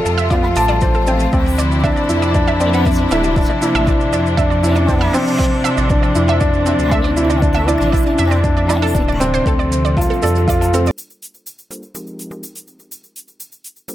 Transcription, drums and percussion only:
0.06 low woodblock, shaker
0.18 shaker
0.31 kick, shaker
0.44 shaker
0.56 shaker
0.68 low woodblock, shaker
0.81 kick, shaker
0.94 shaker
1.07 shaker
1.20 shaker
1.33 kick, shaker
1.46 shaker
1.59 shaker
1.71 shaker
1.84 kick, low woodblock, shaker
1.97 shaker
2.09 shaker
2.22 shaker
2.35 kick, shaker
2.48 low woodblock, shaker
2.60 shaker
2.74 shaker
2.85 kick, shaker
2.98 shaker
3.11 low woodblock, shaker
3.24 shaker
3.36 kick, shaker
3.49 shaker
3.62 shaker
3.75 low woodblock, shaker
3.87 kick, shaker
4.01 shaker
4.13 shaker
4.26 shaker
4.38 kick, low woodblock, shaker
4.51 shaker
4.64 shaker
4.76 shaker
4.89 kick, shaker
5.02 low woodblock, shaker
5.14 shaker
5.28 shaker
5.39 kick, shaker
5.53 shaker
5.65 low woodblock, shaker
5.78 shaker
5.90 kick, shaker
6.03 shaker
6.15 shaker
6.28 low woodblock, shaker
6.41 kick, shaker
6.54 shaker
6.66 shaker
6.79 shaker
6.92 kick, low woodblock, shaker
7.04 shaker
7.17 shaker
7.30 shaker
7.42 kick, shaker
7.55 low woodblock, shaker
7.68 shaker
7.81 shaker
7.93 kick, shaker
8.06 shaker
8.18 low woodblock, shaker
8.32 shaker
8.44 kick, shaker
8.57 shaker
8.70 shaker
8.83 low woodblock, shaker
8.95 kick, shaker
9.09 shaker
9.21 shaker
9.34 shaker
9.46 kick, shaker
9.60 shaker
9.72 shaker
9.85 shaker
9.97 kick, low woodblock, shaker
10.10 shaker
10.22 shaker
10.35 shaker
10.48 kick, shaker
10.61 low woodblock, shaker
10.74 shaker
10.87 shaker

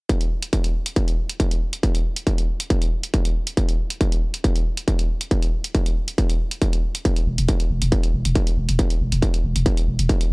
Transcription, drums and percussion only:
0.09 kick, closed hi-hat
0.21 closed hi-hat
0.42 closed hi-hat
0.53 kick, closed hi-hat
0.64 closed hi-hat
0.86 closed hi-hat
0.96 kick, closed hi-hat
1.08 closed hi-hat
1.29 closed hi-hat
1.40 kick, closed hi-hat
1.51 closed hi-hat
1.73 closed hi-hat
1.83 kick, closed hi-hat
1.95 closed hi-hat
2.16 closed hi-hat
2.27 kick, closed hi-hat
2.38 closed hi-hat
2.60 closed hi-hat
2.70 kick, closed hi-hat
2.82 closed hi-hat
3.03 closed hi-hat
3.14 kick, closed hi-hat
3.25 closed hi-hat
3.47 closed hi-hat
3.57 kick, closed hi-hat
3.69 closed hi-hat
3.90 closed hi-hat
4.01 kick, closed hi-hat
4.12 closed hi-hat
4.34 closed hi-hat
4.44 kick, closed hi-hat
4.56 closed hi-hat
4.77 closed hi-hat
4.88 kick, closed hi-hat
4.99 closed hi-hat
5.21 closed hi-hat
5.31 kick, closed hi-hat
5.42 closed hi-hat
5.64 closed hi-hat
5.75 kick, closed hi-hat
5.86 closed hi-hat
6.08 closed hi-hat
6.18 kick, closed hi-hat
6.30 closed hi-hat
6.51 closed hi-hat
6.62 kick, closed hi-hat
6.73 closed hi-hat
6.95 closed hi-hat
7.05 kick, closed hi-hat
7.16 closed hi-hat
7.38 closed hi-hat
7.49 kick, closed hi-hat
7.60 closed hi-hat
7.82 closed hi-hat
7.92 kick, closed hi-hat
8.03 closed hi-hat
8.25 closed hi-hat
8.35 kick, closed hi-hat
8.47 closed hi-hat
8.69 closed hi-hat
8.79 kick, closed hi-hat
8.90 closed hi-hat
9.12 closed hi-hat
9.22 kick, closed hi-hat
9.34 closed hi-hat
9.56 closed hi-hat
9.66 kick, closed hi-hat
9.77 closed hi-hat
9.99 closed hi-hat
10.09 kick, closed hi-hat
10.21 closed hi-hat

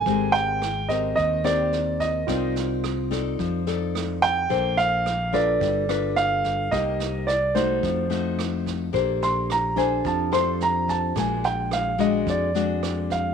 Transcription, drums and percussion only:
0.06 kick, snare
0.34 snare
0.62 cross-stick, snare
0.89 kick, snare
1.17 kick, snare
1.45 cross-stick, snare
1.73 snare
2.00 kick, snare
2.28 kick, cross-stick, snare
2.56 snare
2.84 cross-stick, snare
3.11 kick, snare
3.39 kick, snare
3.67 snare
3.95 cross-stick, snare
4.23 kick, snare
4.50 kick, snare
4.79 snare
5.06 cross-stick, snare
5.34 kick, snare
5.61 kick, snare
5.89 cross-stick, snare
6.17 snare
6.44 kick, snare
6.72 kick, cross-stick, snare
7.00 snare
7.28 cross-stick, snare
7.55 kick, snare
7.83 kick, snare
8.11 snare
8.39 cross-stick, snare
8.66 kick, snare
8.94 kick, snare
9.22 snare
9.50 cross-stick, snare
9.77 kick, snare
10.05 kick, snare
10.33 cross-stick, snare
10.61 snare
10.88 kick, snare
11.16 kick, cross-stick, snare
11.44 snare
11.71 cross-stick, snare
11.99 kick, snare
12.27 kick, snare
12.55 snare
12.83 cross-stick, snare
13.10 kick, snare

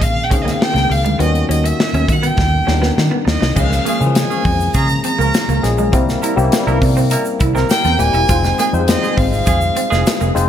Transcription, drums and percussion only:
0.02 kick, closed hi-hat
0.31 kick, closed hi-hat
0.48 snare, closed hi-hat
0.62 snare
0.76 snare, closed hi-hat
0.92 open hi-hat
1.06 closed hi-hat
1.20 closed hi-hat
1.35 closed hi-hat
1.51 closed hi-hat
1.66 closed hi-hat
1.80 snare
1.94 closed hi-hat
2.08 kick, closed hi-hat
2.23 closed hi-hat
2.38 kick, snare
2.68 snare
2.83 snare
2.98 snare
3.28 snare
3.42 snare
3.56 kick, crash, shaker
3.72 snare, shaker
3.86 closed hi-hat, shaker
4.01 shaker
4.15 snare, closed hi-hat, shaker
4.31 shaker
4.45 kick, open hi-hat
4.60 shaker
4.74 kick, closed hi-hat, shaker
4.89 shaker
5.04 closed hi-hat, shaker
5.21 shaker
5.34 snare, closed hi-hat, shaker
5.49 shaker
5.64 snare, closed hi-hat, shaker
5.78 shaker
5.93 kick, closed hi-hat, shaker
6.09 snare, shaker
6.23 closed hi-hat, shaker
6.38 shaker
6.52 snare, closed hi-hat, shaker
6.68 shaker
6.82 kick, open hi-hat
6.97 shaker
7.10 closed hi-hat, shaker
7.25 shaker
7.40 kick, closed hi-hat, shaker
7.56 snare, shaker
7.69 snare, closed hi-hat, shaker
7.84 snare, shaker
8.00 closed hi-hat, shaker
8.14 shaker
8.29 kick, closed hi-hat, shaker
8.44 snare, shaker
8.58 closed hi-hat, shaker
8.74 shaker
8.88 snare, closed hi-hat, shaker
9.03 shaker
9.18 kick, open hi-hat
9.33 shaker
9.46 kick, closed hi-hat, shaker
9.61 shaker
9.76 closed hi-hat, shaker
9.92 snare, shaker
10.06 snare, closed hi-hat, shaker
10.21 shaker
10.36 closed hi-hat, shaker

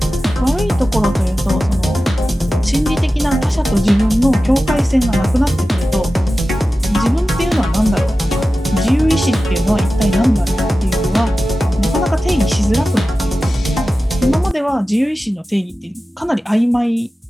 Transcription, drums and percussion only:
0.02 mid tom, open hi-hat, shaker
0.13 closed hi-hat, shaker
0.24 kick, snare, closed hi-hat, shaker
0.36 closed hi-hat, mid tom
0.47 open hi-hat, shaker
0.59 closed hi-hat, shaker
0.70 kick, closed hi-hat, mid tom, shaker
0.81 closed hi-hat
0.92 open hi-hat, shaker
1.04 closed hi-hat, mid tom, shaker
1.15 kick, closed hi-hat, shaker
1.27 closed hi-hat
1.38 mid tom, open hi-hat, shaker
1.49 closed hi-hat, shaker
1.61 kick, closed hi-hat, shaker
1.72 closed hi-hat, mid tom
1.83 open hi-hat, shaker
1.95 closed hi-hat, shaker
2.06 kick, snare, closed hi-hat, mid tom, shaker
2.18 closed hi-hat
2.29 open hi-hat, shaker
2.40 closed hi-hat, mid tom, shaker
2.52 kick, closed hi-hat, shaker
2.63 closed hi-hat
2.74 mid tom, open hi-hat, shaker
2.86 closed hi-hat, shaker
2.97 kick, closed hi-hat, shaker
3.09 closed hi-hat, mid tom
3.20 open hi-hat, shaker
3.31 closed hi-hat, shaker
3.42 kick, closed hi-hat, mid tom, shaker
3.54 closed hi-hat
3.65 open hi-hat, shaker
3.77 closed hi-hat, mid tom, shaker
3.88 kick, snare, closed hi-hat, shaker
3.99 closed hi-hat
4.11 mid tom, open hi-hat, shaker
4.22 closed hi-hat, shaker
4.33 kick, closed hi-hat, shaker
4.45 closed hi-hat, mid tom
4.56 open hi-hat, shaker
4.68 closed hi-hat, shaker
4.79 kick, closed hi-hat, mid tom, shaker
4.90 closed hi-hat
5.02 open hi-hat, shaker
5.13 closed hi-hat, mid tom, shaker
5.24 kick, closed hi-hat, shaker
5.36 closed hi-hat
5.47 mid tom, open hi-hat, shaker
5.59 closed hi-hat, shaker
5.70 kick, snare, closed hi-hat, shaker
5.81 closed hi-hat, mid tom
5.92 open hi-hat, shaker
6.04 closed hi-hat, shaker
6.15 kick, closed hi-hat, ride, shaker
6.27 closed hi-hat, mid tom
6.38 open hi-hat, ride, shaker
6.49 closed hi-hat, shaker
6.61 kick, closed hi-hat, mid tom, ride, shaker
6.72 closed hi-hat
6.83 open hi-hat, ride, shaker
6.95 closed hi-hat, mid tom, shaker
7.06 kick, closed hi-hat, ride, shaker
7.18 closed hi-hat
7.29 mid tom, open hi-hat, ride, shaker
7.40 closed hi-hat, shaker
7.51 kick, snare, closed hi-hat, ride, shaker
7.63 closed hi-hat, mid tom
7.74 open hi-hat, ride, shaker
7.86 closed hi-hat, shaker
7.97 kick, closed hi-hat, mid tom, ride, shaker
8.08 closed hi-hat
8.20 open hi-hat, ride, shaker
8.31 closed hi-hat, mid tom, shaker
8.42 kick, closed hi-hat, ride, shaker
8.54 closed hi-hat
8.65 mid tom, open hi-hat, ride, shaker
8.77 closed hi-hat, shaker
8.88 kick, closed hi-hat, ride, shaker
8.99 closed hi-hat, mid tom
9.11 open hi-hat, ride, shaker
9.22 closed hi-hat, shaker
9.33 kick, snare, closed hi-hat, mid tom, ride, shaker
9.45 closed hi-hat
9.56 open hi-hat, ride, shaker
9.67 closed hi-hat, mid tom, shaker
9.79 kick, closed hi-hat, ride, shaker
9.90 closed hi-hat
10.01 mid tom, open hi-hat, ride, shaker
10.13 closed hi-hat, shaker
10.24 kick, closed hi-hat, ride, shaker
10.36 closed hi-hat, mid tom
10.47 open hi-hat, ride, shaker
10.58 closed hi-hat, shaker
10.70 kick, closed hi-hat, mid tom, ride, shaker
10.81 closed hi-hat
10.92 open hi-hat, ride, shaker
11.04 closed hi-hat, mid tom, shaker
11.15 kick, snare, closed hi-hat, ride, shaker
11.27 closed hi-hat
11.38 mid tom, open hi-hat, ride, shaker
11.49 closed hi-hat, shaker
11.61 kick, closed hi-hat, ride, shaker
11.72 closed hi-hat, mid tom
11.83 open hi-hat, ride, shaker
11.95 closed hi-hat, shaker
12.06 kick, closed hi-hat, mid tom, ride, shaker
12.18 closed hi-hat
12.29 kick, open hi-hat, ride, shaker
12.40 closed hi-hat, mid tom, shaker
12.52 kick, closed hi-hat, ride, shaker
12.63 closed hi-hat
12.74 mid tom, open hi-hat, ride, shaker
12.86 closed hi-hat, shaker
12.97 kick, snare, closed hi-hat, ride, shaker
13.09 closed hi-hat, mid tom
13.20 open hi-hat, ride, shaker
13.31 closed hi-hat, shaker
13.42 kick, closed hi-hat, crash, ride, shaker
13.54 closed hi-hat, mid tom
13.65 open hi-hat, ride, shaker
13.77 closed hi-hat, shaker
13.88 kick, closed hi-hat, mid tom, ride, shaker
13.99 closed hi-hat
14.11 open hi-hat, ride, shaker
14.22 closed hi-hat, mid tom, shaker
14.33 kick, closed hi-hat, ride, shaker
14.45 closed hi-hat

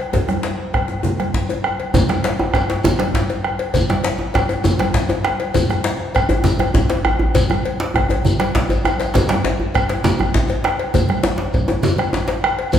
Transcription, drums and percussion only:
0.13 bombo low, cowbell, djembe slap, high conga, djembe bass, low conga
0.28 bombo rim, djembe slap, high conga, djembe tone
0.43 cowbell, djembe slap, high conga
0.58 bombo rim, djembe slap
0.73 bombo rim, bombo low, cowbell, djembe slap
0.88 djembe tone, high conga
1.03 high conga, djembe bass, low conga
1.20 bombo rim, cowbell, high conga
1.34 bombo low, djembe slap
1.49 cowbell, djembe slap, djembe tone
1.64 bombo rim, djembe slap
1.80 cowbell, djembe slap, high conga
1.94 bombo low, cowbell, djembe tone, low conga, djembe bass, shekere
2.09 bombo rim, djembe slap, high conga, djembe tone
2.24 cowbell, djembe slap, high conga
2.39 bombo rim, djembe tone
2.54 bombo rim, bombo low, cowbell, djembe slap, shekere
2.70 cowbell, djembe slap, djembe tone
2.84 djembe tone, djembe bass, low conga, shekere
2.99 bombo rim, cowbell, djembe slap, high conga
3.14 bombo rim, bombo low, djembe slap, shekere
3.30 cowbell, djembe tone
3.44 bombo rim
3.59 cowbell, djembe slap
3.74 bombo low, cowbell, djembe tone, djembe bass, low conga, shekere
3.89 bombo rim, djembe slap, djembe tone, high conga
4.04 cowbell, djembe slap, high conga
4.19 bombo rim, djembe tone
4.34 bombo rim, bombo low, cowbell, djembe slap, shekere
4.49 cowbell, djembe tone
4.64 djembe tone, djembe bass, low conga, shekere
4.79 bombo rim, cowbell, djembe slap, high conga
4.94 bombo rim, bombo low, djembe slap, shekere
5.09 cowbell, djembe tone
5.24 bombo rim, djembe slap, high conga
5.40 cowbell, djembe slap
5.54 bombo low, cowbell, low conga, djembe bass, shekere
5.69 bombo rim, high conga, djembe tone
5.84 cowbell, djembe slap, high conga
6.00 bombo rim
6.15 bombo rim, bombo low, cowbell, shekere
6.29 cowbell, djembe tone, djembe bass
6.44 djembe slap, low conga, djembe bass, shekere
6.59 bombo rim, cowbell, high conga, djembe bass
6.74 bombo rim, bombo low, djembe slap, djembe bass, shekere
6.90 cowbell, djembe slap, djembe tone
7.05 bombo rim, high conga, djembe bass
7.19 djembe bass
7.34 bombo low, cowbell, djembe slap, djembe bass, low conga, shekere
7.49 bombo rim, djembe tone, high conga, djembe bass
7.65 cowbell, high conga
7.80 djembe slap
7.94 bombo rim, bombo low, cowbell, djembe bass
8.09 cowbell, djembe slap, djembe tone, djembe bass
8.25 low conga, djembe bass, shekere
8.40 bombo rim, cowbell, djembe slap, high conga, shekere
8.55 bombo low, djembe slap
8.69 cowbell, djembe bass, shekere
8.85 bombo rim, djembe slap, djembe bass, shekere
9.00 bombo rim, cowbell, djembe slap, high conga, shekere
9.14 bombo low, cowbell, djembe slap, djembe bass, low conga, shekere
9.29 bombo rim, djembe slap, djembe tone, high conga
9.44 cowbell, djembe slap, high conga, djembe bass
9.60 bombo rim, djembe bass
9.74 bombo rim, bombo low, cowbell, shekere
9.89 cowbell, djembe slap, djembe tone
10.04 djembe slap, low conga, djembe bass, shekere
10.19 bombo rim, high conga, djembe bass
10.34 bombo rim, bombo low, djembe slap, djembe bass, shekere
10.48 cowbell, djembe tone
10.64 bombo rim, djembe slap, high conga
10.79 cowbell, djembe slap
10.94 bombo low, cowbell, djembe bass, low conga, shekere
11.09 bombo rim, djembe slap, high conga
11.23 cowbell, djembe slap, djembe tone, high conga
11.38 bombo rim, djembe slap
11.53 bombo low, cowbell, shekere
11.68 cowbell, djembe tone
11.83 djembe slap, low conga, djembe bass, shekere
11.98 bombo rim, cowbell, high conga
12.13 bombo rim, djembe slap, djembe tone, shekere
12.28 cowbell, djembe slap, djembe tone
12.44 bombo rim, high conga
12.59 cowbell, djembe slap
12.73 bombo low, cowbell, djembe bass, low conga, shekere

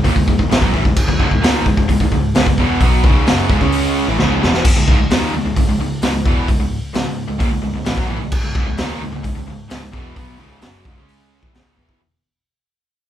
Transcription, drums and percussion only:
0.05 kick, open hi-hat
0.16 kick
0.28 kick
0.39 kick
0.52 snare, open hi-hat
0.62 kick
0.74 kick
0.85 kick
0.96 kick, crash
1.08 kick
1.20 kick
1.31 kick
1.43 snare, open hi-hat
1.66 kick
1.77 kick
1.89 kick, open hi-hat
2.00 kick
2.12 kick
2.35 snare, open hi-hat
2.46 kick, snare
2.58 kick
2.80 kick, open hi-hat
3.04 kick
3.27 snare, open hi-hat
3.50 kick
3.61 kick
3.72 open hi-hat
4.19 snare
4.43 snare
4.54 snare
4.65 kick, crash
4.88 kick
5.11 snare, open hi-hat
5.57 kick, open hi-hat
6.02 snare, open hi-hat
6.16 snare
6.26 kick
6.48 kick, open hi-hat
6.95 snare, open hi-hat
7.40 kick, open hi-hat
7.85 snare, open hi-hat
7.97 kick, snare
8.32 kick, crash
8.55 kick
8.78 snare, open hi-hat
9.24 kick, open hi-hat
9.70 snare, open hi-hat
9.93 kick
10.16 kick, open hi-hat
10.62 snare, open hi-hat
10.85 kick
11.09 open hi-hat
11.43 kick
11.55 snare, open hi-hat
11.77 kick
11.89 kick

